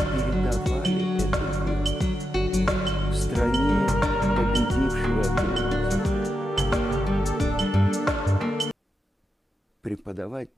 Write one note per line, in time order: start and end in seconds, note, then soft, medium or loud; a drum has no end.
0.00 0.58 G1 medium
0.00 8.71 D3 medium
0.00 3.31 F#3 medium
0.00 0.17 D4 medium
0.00 3.31 F#4 loud
0.18 shaker soft
0.32 0.43 F#3 medium
0.52 shaker medium
0.66 0.77 F#4 medium
0.66 kick loud
0.66 shaker medium
0.85 0.93 F#3 medium
0.85 claves medium
0.85 shaker soft
0.99 1.18 F#3 medium
1.19 1.93 G1 medium
1.19 shaker medium
1.33 kick loud
1.33 snare medium
1.33 shaker medium
1.53 shaker soft
1.67 1.85 D4 medium
1.86 claves medium
1.86 shaker medium
2.00 2.11 F#3 medium
2.00 kick loud
2.00 shaker medium
2.20 shaker soft
2.34 2.47 G1 medium
2.34 2.45 F#4 loud
2.53 3.27 G1 medium
2.53 2.62 F#3 medium
2.53 shaker medium
2.68 2.86 F#3 medium
2.68 kick loud
2.68 snare medium
2.68 shaker soft
2.87 claves medium
2.87 shaker soft
3.21 shaker medium
3.35 3.78 G1 loud
3.35 6.02 G3 medium
3.35 8.71 A#3 medium
3.35 3.53 A#3 medium
3.35 4.66 A#4 loud
3.35 kick loud
3.35 shaker medium
3.54 claves medium
3.54 shaker soft
3.69 3.80 G3 medium
3.88 4.62 G1 medium
3.88 darbuka ka soft
3.88 darbuka dum medium
3.88 shaker medium
4.02 4.14 D4 loud
4.02 kick loud
4.02 snare medium
4.02 shaker medium
4.22 4.30 G3 medium
4.22 darbuka dum medium
4.22 shaker soft
4.36 4.54 G3 medium
4.36 darbuka tek medium
4.55 claves medium
4.55 shaker medium
4.70 5.97 D1 medium
4.70 5.95 F#4 loud
4.70 kick medium
4.70 shaker medium
4.90 shaker soft
5.03 5.22 A#3 medium
5.03 darbuka ka soft
5.03 darbuka tek medium
5.24 shaker medium
5.37 5.48 G3 medium
5.37 kick loud
5.37 snare medium
5.37 shaker medium
5.56 darbuka tek soft
5.56 claves medium
5.56 shaker soft
5.71 5.82 D4 loud
5.90 5.99 G3 medium
5.90 shaker medium
5.99 6.06 A4 medium
6.04 6.23 G3 medium
6.04 7.38 G4 loud
6.04 8.71 A4 loud
6.04 kick loud
6.04 shaker soft
6.25 shaker soft
6.57 7.32 G1 medium
6.57 darbuka dum medium
6.57 claves medium
6.57 shaker medium
6.72 6.91 A#3 medium
6.72 kick loud
6.72 snare medium
6.72 shaker medium
6.91 darbuka dum medium
6.91 shaker soft
7.06 7.17 G3 medium
7.26 shaker medium
7.39 7.64 D1 loud
7.39 8.44 D4 loud
7.39 7.51 D4 loud
7.39 kick loud
7.39 shaker medium
7.59 7.67 G3 medium
7.59 claves medium
7.59 shaker soft
7.74 7.86 G2 medium
7.74 7.92 G3 medium
7.93 shaker medium
8.07 kick medium
8.07 snare medium
8.07 shaker soft
8.26 8.36 G2 medium
8.26 shaker soft
8.41 8.59 A#3 medium
8.41 darbuka ka medium
8.41 darbuka tek soft
8.60 claves medium
8.60 shaker medium